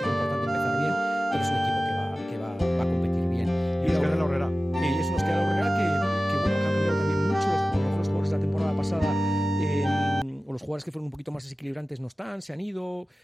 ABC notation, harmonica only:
X:1
M:6/8
L:1/8
Q:3/8=47
K:Gm
V:1 name="Harmonica"
d f2 g2 z | z4 z b | g f d c B G | z3 b2 g |]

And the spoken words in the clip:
Era importante empezar bien, pero es un equipo que va, que va, va a competir bien. Y, y la, la. Y eso nos queda la horrera que, que, bueno, ha cambiado también mucho los jugadores. Los jugadores de la temporada pasada, eh, o los jugadores que fueron un poquito más desequilibrantes no están, se han ido.